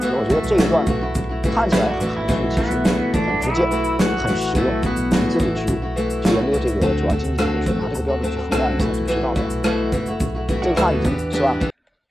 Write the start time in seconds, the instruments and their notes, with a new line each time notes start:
Already playing: fingered electric bass B1
0.00 steel-string acoustic guitar B2 E3 A3 E4 F#4, electric slide guitar B3, shaker
0.30 steel-string acoustic guitar E3 A3 E4 F#4, electric slide guitar A3, kick, shaker
0.44 fingered electric bass B1, shaker
0.58 steel-string acoustic guitar B2 E3 A3 E4 F#4, snare, shaker
0.87 fingered electric bass B1, steel-string acoustic guitar E3 A3 E4 F#4, kick, shaker
1.01 steel-string acoustic guitar A3 E4 F#4
1.15 fingered electric bass B1, kick, shaker
1.29 steel-string acoustic guitar A3 E4 F#4
1.44 steel-string acoustic guitar E3 A3 E4 F#4, kick, shaker
1.72 steel-string acoustic guitar B2 E3 A3 E4 F#4, snare, shaker
1.87 steel-string acoustic guitar A3 E4 F#4, clean electric guitar D4
2.00 fingered electric bass A1, steel-string acoustic guitar E3 A3 E4 F#4, shaker
2.16 clean electric guitar E4
2.28 fingered electric bass B1, steel-string acoustic guitar B2 E3 A3 E4 F#4, electric slide guitar A3, kick, shaker
2.57 steel-string acoustic guitar E3 A3 E4 F#4, electric slide guitar B3, kick, shaker
2.71 fingered electric bass B1, shaker
2.85 steel-string acoustic guitar B2 E3 A3 E4 F#4, snare, shaker
3.14 fingered electric bass A1, steel-string acoustic guitar E3 A3 E4 F#4, electric slide guitar D4, kick, shaker
3.28 steel-string acoustic guitar A3 E4 F#4
3.42 fingered electric bass B1, electric slide guitar E4, shaker
3.56 steel-string acoustic guitar A3 E4 F#4
3.71 steel-string acoustic guitar E3 A3 E4 F#4, shaker
3.84 shaker
3.99 steel-string acoustic guitar B2 E3 A3 E4 F#4, electric slide guitar F#4, snare, shaker
4.14 steel-string acoustic guitar A3 E4 F#4
4.27 fingered electric bass A1, steel-string acoustic guitar E3 A3 E4 F#4, snare, shaker
4.41 shaker
4.55 fingered electric bass B1, steel-string acoustic guitar B2 E3 A3 E4 F#4, electric slide guitar A3, kick, shaker
4.83 steel-string acoustic guitar E3 A3 E4 F#4, electric slide guitar B3, kick, shaker
4.97 fingered electric bass B1, shaker
5.11 steel-string acoustic guitar B2 E3 A3 E4 F#4, snare, shaker
5.40 fingered electric bass A1, steel-string acoustic guitar E3 A3 E4 F#4, kick, shaker
5.55 steel-string acoustic guitar A3 E4 F#4
5.68 fingered electric bass B1, kick, shaker
5.82 steel-string acoustic guitar A3 E4 F#4
5.96 steel-string acoustic guitar E3 A3 E4 F#4, shaker
6.10 shaker
6.25 steel-string acoustic guitar B2 E3 A3 E4 F#4, snare, shaker
6.39 steel-string acoustic guitar A3 E4 F#4
6.52 fingered electric bass C2, steel-string acoustic guitar E3 A3 E4 F#4, shaker
6.68 shaker
6.82 fingered electric bass D2, steel-string acoustic guitar D3 A3 C4 F#4 A4, kick, shaker
7.10 steel-string acoustic guitar A3 C4 F#4 A4, kick, shaker
7.24 fingered electric bass D2, shaker
7.38 steel-string acoustic guitar D3 A3 C4 F#4 A4, cross-stick, shaker
7.66 fingered electric bass A1, steel-string acoustic guitar A3 C4 F#4 A4, kick, shaker
7.81 steel-string acoustic guitar C4 F#4 A4
7.95 fingered electric bass D2, shaker
8.08 steel-string acoustic guitar C4 F#4 A4
8.22 steel-string acoustic guitar A3 C4 F#4 A4, shaker
8.36 steel-string acoustic guitar C4 F#4 A4
8.51 fingered electric bass C2, steel-string acoustic guitar D3 A3 C4 F#4 A4, cross-stick, shaker
8.79 fingered electric bass B1, steel-string acoustic guitar E3 A3 E4 F#4, kick, shaker
8.94 shaker
9.08 steel-string acoustic guitar B2 E3 A3 E4 F#4, shaker
9.36 steel-string acoustic guitar E3 A3 E4 F#4, kick, shaker
9.50 fingered electric bass B1, shaker
9.64 steel-string acoustic guitar B2 E3 A3 E4 F#4, cross-stick, shaker
9.92 fingered electric bass F#1, steel-string acoustic guitar E3 A3 E4 F#4, kick, shaker
10.06 steel-string acoustic guitar A3 E4 F#4, shaker
10.20 fingered electric bass B1, kick, shaker
10.35 steel-string acoustic guitar A3 E4 F#4
10.48 steel-string acoustic guitar E3 A3 E4 F#4, kick, shaker
10.62 steel-string acoustic guitar A3 E4 F#4, clean electric guitar D4
10.76 fingered electric bass D2, steel-string acoustic guitar B2 E3 A3 E4 F#4, cross-stick, shaker
10.91 clean electric guitar B3
11.04 fingered electric bass E2, steel-string acoustic guitar E3 B3 D4 G4, kick, cross-stick, shaker
11.19 shaker
11.32 steel-string acoustic guitar E3 B3 D4 G4, shaker
11.60 steel-string acoustic guitar E3 B3 D4 G4, kick, shaker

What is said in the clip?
所以我觉得这一段看起来很含蓄，其实很直接、很实用，你自己去。去研究这个主要经济体的时候，拿这个标准去衡量一下就知道了呀。这个话已经是吧，